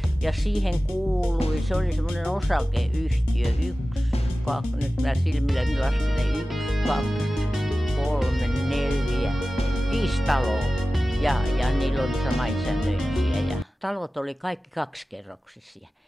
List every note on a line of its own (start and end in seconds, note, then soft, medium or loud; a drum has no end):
0.04 0.18 F#1 loud
0.04 0.15 D#3 medium
0.04 kick loud
0.04 closed hi-hat medium
0.21 0.36 F#1 medium
0.21 0.37 A#3 medium
0.21 closed hi-hat medium
0.38 0.53 F#1 medium
0.38 0.49 D#3 medium
0.38 closed hi-hat medium
0.55 0.70 F#1 medium
0.55 0.71 D#4 medium
0.55 closed hi-hat medium
0.72 0.87 F#1 loud
0.72 0.88 D#3 medium
0.72 closed hi-hat medium
0.88 1.04 F#1 medium
0.88 0.96 F#4 medium
0.88 closed hi-hat soft
1.06 1.21 F#1 medium
1.06 1.18 D#3 medium
1.23 1.38 F#1 medium
1.23 1.39 A#4 medium
1.23 closed hi-hat medium
1.40 1.55 F#1 loud
1.40 1.47 D#3 medium
1.40 snare loud
1.40 closed hi-hat loud
1.57 1.72 F#1 medium
1.57 1.64 A#3 medium
1.57 closed hi-hat medium
1.74 1.89 F#1 medium
1.74 1.90 D#3 loud
1.74 closed hi-hat medium
1.91 2.06 F#1 medium
1.91 2.08 D#4 medium
1.91 closed hi-hat medium
2.08 2.23 F#1 loud
2.08 2.25 D#3 medium
2.08 closed hi-hat loud
2.24 2.40 C#2 medium
2.24 2.37 F#4 loud
2.24 closed hi-hat medium
2.42 2.57 F#1 medium
2.42 2.54 D#3 medium
2.42 closed hi-hat medium
2.59 2.74 F#1 medium
2.59 2.76 A#4 medium
2.59 closed hi-hat soft
2.76 2.91 A#1 loud
2.76 2.88 C3 medium
2.76 kick loud
2.76 closed hi-hat loud
2.94 3.08 A#1 medium
2.94 3.10 F3 medium
2.94 closed hi-hat medium
3.11 3.25 A#1 medium
3.11 3.22 C3 medium
3.11 closed hi-hat medium
3.28 3.42 A#1 medium
3.28 3.44 A#3 medium
3.28 closed hi-hat medium
3.44 3.60 A#1 loud
3.44 3.61 C3 medium
3.44 kick loud
3.44 snare medium
3.44 closed hi-hat loud
3.62 3.76 A#1 medium
3.62 3.69 C4 medium
3.62 closed hi-hat medium
3.79 3.93 A#1 medium
3.79 3.90 C3 medium
3.96 4.10 A#1 medium
3.96 4.12 C#4 medium
3.96 closed hi-hat soft
4.13 4.28 A#1 loud
4.13 4.20 C3 medium
4.13 snare loud
4.13 closed hi-hat medium
4.30 4.45 A#1 medium
4.30 4.37 F3 medium
4.30 closed hi-hat medium
4.47 4.62 A#1 medium
4.47 4.63 C3 loud
4.47 closed hi-hat medium
4.64 4.79 A#1 medium
4.64 4.80 A#3 medium
4.64 closed hi-hat medium
4.81 4.96 A#1 loud
4.81 4.97 C3 medium
4.81 closed hi-hat medium
4.98 5.13 A#1 medium
4.98 5.10 C4 loud
4.98 closed hi-hat medium
5.15 5.30 F2 medium
5.15 5.27 C3 medium
5.15 closed hi-hat medium
5.32 5.47 A#1 medium
5.32 5.48 C#4 medium
5.32 closed hi-hat soft
5.49 5.64 G#1 loud
5.49 5.61 D#3 medium
5.49 8.19 G#3 medium
5.49 13.62 A#3 medium
5.49 8.19 D#4 medium
5.49 6.38 A#4 medium
5.49 kick loud
5.49 closed hi-hat loud
5.66 5.81 G#1 medium
5.66 5.82 A#3 medium
5.66 closed hi-hat medium
5.83 5.98 G#1 medium
5.83 5.95 D#3 medium
5.83 closed hi-hat medium
6.00 6.15 G#1 medium
6.00 6.16 D#4 medium
6.00 closed hi-hat medium
6.17 6.32 G#1 loud
6.17 6.34 D#3 medium
6.17 closed hi-hat medium
6.34 6.49 G#1 medium
6.34 6.41 G#4 medium
6.34 closed hi-hat medium
6.51 6.66 G#1 medium
6.51 6.63 D#3 medium
6.51 7.40 G#4 medium
6.68 6.83 G#1 medium
6.68 6.85 A#4 medium
6.68 closed hi-hat soft
6.85 7.00 G#1 loud
6.85 6.92 D#3 medium
6.85 snare loud
6.85 closed hi-hat medium
7.02 7.17 G#1 medium
7.02 7.09 A#3 medium
7.02 closed hi-hat medium
7.19 7.34 G#1 medium
7.19 7.36 D#3 loud
7.19 closed hi-hat medium
7.36 7.51 G#1 medium
7.36 7.53 D#4 medium
7.36 closed hi-hat medium
7.54 7.68 G#1 loud
7.54 7.70 D#3 medium
7.54 8.01 F#4 medium
7.54 closed hi-hat medium
7.71 7.85 D#2 medium
7.71 7.82 G#4 loud
7.71 closed hi-hat soft
7.88 8.03 G#1 medium
7.88 7.99 D#3 medium
7.88 closed hi-hat medium
8.05 8.20 G#1 medium
8.05 8.21 A#4 medium
8.05 closed hi-hat soft
8.22 8.37 F#1 loud
8.22 8.33 C#3 medium
8.22 13.62 F#3 medium
8.22 10.92 C#4 medium
8.22 10.81 A#4 medium
8.22 kick loud
8.22 snare medium
8.22 closed hi-hat medium
8.39 8.54 F#1 medium
8.39 8.55 A#3 medium
8.39 closed hi-hat medium
8.56 8.71 F#1 medium
8.56 8.68 C#3 medium
8.56 closed hi-hat medium
8.73 8.88 F#1 medium
8.73 8.89 C#4 medium
8.73 closed hi-hat medium
8.90 9.05 F#1 loud
8.90 9.06 C#3 medium
8.90 closed hi-hat medium
9.07 9.22 F#1 medium
9.07 9.14 F#4 medium
9.07 closed hi-hat medium
9.24 9.39 F#1 medium
9.24 9.36 C#3 medium
9.41 9.56 F#1 medium
9.41 9.57 A#4 medium
9.41 closed hi-hat medium
9.58 9.73 F#1 loud
9.58 9.65 C#3 medium
9.58 snare loud
9.58 closed hi-hat loud
9.75 9.90 F#1 medium
9.75 9.82 A#3 medium
9.75 closed hi-hat medium
9.92 10.07 F#1 medium
9.92 10.09 C#3 loud
9.92 closed hi-hat medium
10.09 10.24 F#1 medium
10.09 10.26 C#4 medium
10.09 closed hi-hat medium
10.26 10.41 F#1 loud
10.26 10.43 C#3 medium
10.26 closed hi-hat medium
10.44 10.58 C#2 medium
10.44 10.55 F#4 loud
10.44 closed hi-hat medium
10.61 10.75 F#1 medium
10.61 10.72 C#3 medium
10.61 closed hi-hat medium
10.78 10.92 F#1 medium
10.78 10.94 A#4 medium
10.78 closed hi-hat soft
10.95 11.09 F#1 loud
10.95 11.06 D#3 medium
10.95 13.62 D#4 medium
10.95 11.83 F#4 loud
10.95 kick loud
10.95 closed hi-hat medium
11.12 11.26 F#1 medium
11.12 11.28 A#3 medium
11.12 closed hi-hat medium
11.29 11.43 F#1 medium
11.29 11.40 D#3 medium
11.29 closed hi-hat medium
11.45 11.61 F#1 medium
11.45 11.62 D#4 medium
11.45 closed hi-hat medium
11.62 11.78 F#1 loud
11.62 11.79 D#3 medium
11.62 closed hi-hat loud
11.80 11.95 F#1 medium
11.80 11.87 F#4 medium
11.80 closed hi-hat medium
11.97 12.12 F#1 medium
11.97 12.08 D#3 medium
11.97 12.86 D#4 medium
12.14 12.29 F#1 medium
12.14 12.30 A#4 medium
12.14 closed hi-hat soft
12.30 12.46 F#1 loud
12.30 12.38 D#3 medium
12.30 snare loud
12.30 closed hi-hat medium
12.48 12.63 F#1 medium
12.48 12.55 A#3 medium
12.48 closed hi-hat soft
12.65 12.80 F#1 medium
12.65 12.81 D#3 loud
12.65 closed hi-hat medium
12.82 12.97 F#1 medium
12.82 12.98 D#4 medium
12.82 closed hi-hat medium
12.99 13.14 F#1 loud
12.99 13.15 D#3 medium
12.99 13.47 C4 medium
12.99 closed hi-hat medium
13.16 13.31 C#2 medium
13.16 13.28 F#4 loud
13.16 closed hi-hat medium
13.33 13.48 F#1 medium
13.33 13.45 D#3 medium
13.33 closed hi-hat medium
13.50 13.62 F#1 medium
13.50 13.62 A#4 medium
13.50 closed hi-hat soft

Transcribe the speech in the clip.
Ja siihen kuului, se oli semmoinen osakeyhtiö, yksi, kaksi, nyt mä silmilläni lasken ne, yksi, kaksi, kolme, neljä, viisi taloa. Ja, ja niillä oli sama isännöitsijä ja talot oli kaikki kaksikerroksisia.